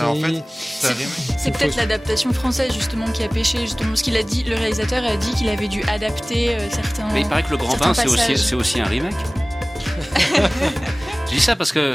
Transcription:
Already playing: string section C3 F3 A3 C4 E5
1.04 high tom
1.18 mid tom
1.28 sub bass D2, string section C3 F3 A3 D4 D5, marimba D4, tine electric piano D4 F4 C5, pan flute F5, kick, djembe tone, high conga, low conga, cabasa
1.43 closed hi-hat, cabasa
1.54 kick, cross-stick, open hi-hat, djembe slap
1.68 sub bass D1, tine electric piano E4 F4 C5, closed hi-hat, djembe tone, low conga, cabasa
1.80 marimba D4, pan flute D5, kick, clap, cabasa
1.94 closed hi-hat, djembe tone, cabasa
2.05 sub bass D2, tine electric piano E4 F4 C5, marimba D5, open hi-hat, high conga
2.19 closed hi-hat, cabasa
2.30 marimba C4, pan flute C5, kick, djembe tone, cabasa
2.44 sub bass D2, clap, djembe slap, cabasa
2.55 marimba D4, pan flute D5, open hi-hat, high conga, djembe tone
2.69 sub bass D2, cross-stick, closed hi-hat, djembe slap, high conga, low conga, cabasa
2.81 marimba D4, tine electric piano E4 F4 C5, kick, clap, cabasa
2.94 tine electric piano E4 F4 C5, djembe tone, high conga, cabasa
3.06 sub bass D2, tine electric piano E4 F4 C5, marimba A4, open hi-hat
3.20 closed hi-hat, djembe tone, cabasa
3.31 sub bass D2, marimba D4, tine electric piano E4 F4 C5, kick, high conga, low conga, cabasa
3.46 closed hi-hat, cabasa
3.56 cross-stick, open hi-hat, djembe slap, djembe tone
3.70 sub bass D1, tine electric piano E4 F4 C5, closed hi-hat, low conga, cabasa
3.81 marimba D4, kick, clap, djembe tone, cabasa
3.96 closed hi-hat, cabasa
4.07 sub bass D2, tine electric piano E4 F4 C5, marimba D5, kick, open hi-hat, high conga
4.21 closed hi-hat, djembe tone, cabasa
4.32 marimba C4, kick, cabasa
4.46 sub bass D2, djembe tone, cabasa
4.57 marimba D4, open hi-hat, djembe slap, high conga
4.71 sub bass D2, cross-stick, closed hi-hat, low conga, cabasa
4.82 marimba D4, tine electric piano E4 F4 C5, kick, clap, djembe tone, high conga, cabasa
4.96 tine electric piano E4 F4 C5, cross-stick, cabasa
5.07 sub bass D2, tine electric piano E4 F4 C5, marimba A4, open hi-hat, high conga, djembe tone
5.21 closed hi-hat, djembe slap, high conga, cabasa
5.33 sub bass D2, marimba D4, tine electric piano E4 F4 C5, pan flute G5, kick, high conga, low conga, cabasa
5.47 closed hi-hat, djembe tone, cabasa
5.58 kick, cross-stick, open hi-hat, djembe slap
5.72 sub bass D1, tine electric piano E4 F4 C5, closed hi-hat, djembe tone, low conga, cabasa
5.83 marimba D4, pan flute F5, kick, clap, cabasa
5.97 closed hi-hat, cabasa
6.08 sub bass D2, tine electric piano E4 F4 C5, marimba D5, open hi-hat, high conga, djembe tone
6.23 closed hi-hat, cabasa
6.34 marimba C4, pan flute D5, kick, djembe tone, cabasa
6.47 sub bass D2, clap, djembe slap, cabasa
6.59 marimba D4, pan flute F5, open hi-hat, high conga
6.72 sub bass D2, cross-stick, closed hi-hat, djembe slap, djembe tone, high conga, low conga, cabasa
6.84 marimba D4, tine electric piano E4 F4 C5, kick, clap, cabasa
6.98 tine electric piano E4 F4 C5, high conga, djembe tone, cabasa
7.09 sub bass D2, tine electric piano E4 F4 C5, marimba A4, open hi-hat
7.23 closed hi-hat, cabasa
7.34 sub bass D2, tine electric piano D4 F4 C5, marimba D4, pan flute F5, kick, high conga, djembe tone, low conga, cabasa
7.49 closed hi-hat, cabasa
7.59 cross-stick, open hi-hat, djembe slap, djembe tone
7.73 sub bass D1, tine electric piano E4 F4 C5, closed hi-hat, low conga, cabasa
7.85 marimba D4, pan flute D5, kick, clap, cabasa
7.98 closed hi-hat, djembe tone, cabasa
8.09 sub bass D2, tine electric piano E4 F4 C5, pan flute C5, marimba D5, kick, open hi-hat, high conga
8.23 closed hi-hat, djembe tone, cabasa
8.35 marimba C4, kick, cabasa
8.49 sub bass D2, cabasa
8.60 marimba F4, open hi-hat, djembe slap, djembe tone, high conga
8.74 sub bass D2, marimba G4, cross-stick, closed hi-hat, low conga, cabasa
8.85 tine electric piano E4 F4 C5, marimba D5, kick, clap, djembe tone, high conga, cabasa
8.99 tine electric piano E4 F4 C5, marimba G4, cross-stick, cabasa
9.10 sub bass D2, marimba A3, tine electric piano E4 F4 C5, open hi-hat, high conga
9.24 closed hi-hat, djembe slap, djembe tone, high conga, cabasa
9.35 sub bass D2, marimba D4, tine electric piano D4 F4 C5, string section G4, pan flute F5, kick, djembe tone, high conga, low conga, cabasa
9.51 closed hi-hat, cabasa
9.61 kick, cross-stick, open hi-hat, djembe slap
9.75 sub bass D1, tine electric piano E4 F4 C5, closed hi-hat, djembe tone, low conga, cabasa
9.86 marimba D4, pan flute D5, kick, clap, cabasa
10.00 pan flute C5, closed hi-hat, djembe tone, cabasa
10.11 sub bass D2, tine electric piano E4 F4 C5, pan flute C5, marimba D5, open hi-hat, high conga
10.26 closed hi-hat, cabasa
10.37 marimba C4, kick, djembe tone, cabasa
10.50 sub bass D2, clap, djembe slap, cabasa
10.62 marimba D4, open hi-hat, djembe tone, high conga
10.76 sub bass D2, cross-stick, closed hi-hat, djembe slap, high conga, low conga, cabasa
10.87 marimba D4, tine electric piano E4 F4 C5, kick, clap, cabasa
11.01 tine electric piano E4 F4 C5, high conga, djembe tone, cabasa
11.12 sub bass D2, tine electric piano E4 F4 C5, marimba A4, open hi-hat
11.26 closed hi-hat, djembe tone, cabasa
11.37 sub bass D2, marimba D4, tine electric piano E4 F4 C5, kick, high conga, low conga, cabasa

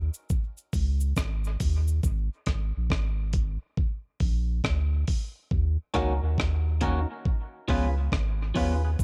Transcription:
Already playing: sub bass D#2
0.14 cabasa
0.30 kick, cabasa
0.57 cabasa
0.73 sub bass C#2, kick, open hi-hat, cabasa
1.00 cabasa
1.16 sub bass G#1, kick, cross-stick, cabasa
1.44 cabasa
1.60 sub bass D#2, kick, open hi-hat, cabasa
1.88 cabasa
2.03 sub bass G#1, kick, cabasa
2.46 sub bass G#1, kick, cross-stick, closed hi-hat
2.77 sub bass A#1
2.90 sub bass G#1, kick, cross-stick
3.33 kick, closed hi-hat
3.77 kick
4.20 sub bass A#1, kick, open hi-hat
4.64 sub bass D2, kick, cross-stick
5.07 kick, open hi-hat
5.51 sub bass D#2, kick
5.94 sub bass C#2, clean electric guitar D#3 A#3 C#4 F#4, synth stab C#4 D#4 F#4 A#4, kick, cross-stick, closed hi-hat
6.22 sub bass D#2
6.38 sub bass D#2, kick, cross-stick
6.81 clean electric guitar D#3 A#3 C#4 F#4, synth stab C#4 D#4 F#4 A#4, kick, closed hi-hat
7.25 kick
7.68 sub bass C#2, clean electric guitar F3 B3 C#4 F4, synth stab C#4 F4 G#4 B4, kick, open hi-hat
8.12 sub bass G#1, kick, cross-stick
8.55 sub bass D#2, clean electric guitar F3 B3 C#4 F4, synth stab C#4 F4 G#4 B4, kick, open hi-hat
8.84 synth stab G#4 B4
8.99 sub bass G#1, kick, cabasa

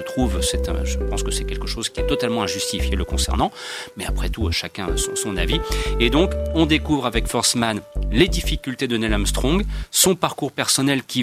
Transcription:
Already playing: felt piano C5
0.21 acid bass C2
0.36 felt piano B4
0.54 acid bass C2
0.70 acid bass C2
1.01 acid bass G1, felt piano G4
1.97 acid bass G1, felt piano B4
2.79 acid bass C2
3.12 acid bass C2
3.28 acid bass C2
4.08 acid bass G1
4.41 acid bass E2
4.88 acid bass G1, felt piano G4
5.37 acid bass G1
5.52 felt piano A4
5.70 acid bass G1
5.86 acid bass G1
6.17 acid bass D2, felt piano D5
7.15 acid bass F1
7.96 acid bass G1
8.28 acid bass G1
8.44 acid bass G1
9.09 acid bass G1

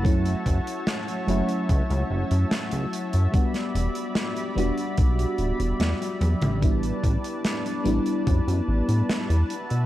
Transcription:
Already playing: analog synth bass F#1, analog synth pad F#4 A5
0.03 fm electric piano F#3 A3 C#4 E4, analog synth pad C#5 E5, kick, closed hi-hat
0.25 closed hi-hat
0.46 analog synth bass F#1, kick, closed hi-hat
0.67 closed hi-hat
0.87 snare, closed hi-hat
1.08 closed hi-hat
1.27 analog synth bass F#1, fm electric piano F#3 A3 C#4 E4, closed hi-hat
1.49 closed hi-hat
1.69 analog synth bass C#2, kick, closed hi-hat
1.90 analog synth bass C#2, closed hi-hat
2.10 analog synth bass F#1
2.31 analog synth bass F#2, closed hi-hat
2.51 snare, closed hi-hat
2.71 analog synth bass C#2, closed hi-hat
2.93 closed hi-hat
3.13 analog synth bass F#2, closed hi-hat
3.32 fm electric piano G3 B3 D4 F#4, analog synth pad G3 D5 B5, kick, closed hi-hat
3.54 snare, closed hi-hat
3.75 analog synth bass E1, closed hi-hat
3.95 closed hi-hat
4.15 snare, closed hi-hat
4.37 closed hi-hat
4.55 analog synth bass E1, fm electric piano G3 B3 D4 F#4, closed hi-hat
4.78 closed hi-hat
4.98 analog synth bass B1, kick, closed hi-hat
5.19 closed hi-hat
5.38 analog synth bass D1, closed hi-hat
5.60 analog synth bass E1, closed hi-hat
5.80 analog synth bass E2, snare, closed hi-hat
6.02 closed hi-hat
6.21 analog synth bass E2, closed hi-hat, high tom
6.42 analog synth bass A1, closed hi-hat, mid tom
6.61 fm electric piano G3 B3 D4 E4, analog synth pad B4 D5 A5, kick, closed hi-hat
6.83 closed hi-hat
7.04 analog synth bass A1, kick, closed hi-hat
7.24 closed hi-hat
7.45 snare, closed hi-hat
7.66 closed hi-hat
7.84 analog synth bass A1, fm electric piano G3 B3 D4 E4, closed hi-hat
8.06 closed hi-hat
8.27 analog synth bass F#2, kick, closed hi-hat
8.47 analog synth bass F#2, closed hi-hat
8.68 analog synth bass A1
8.88 analog synth bass A2, closed hi-hat
9.09 snare, closed hi-hat
9.30 analog synth bass E2, closed hi-hat
9.49 analog synth pad F#4 E5, closed hi-hat
9.70 analog synth bass B2, closed hi-hat

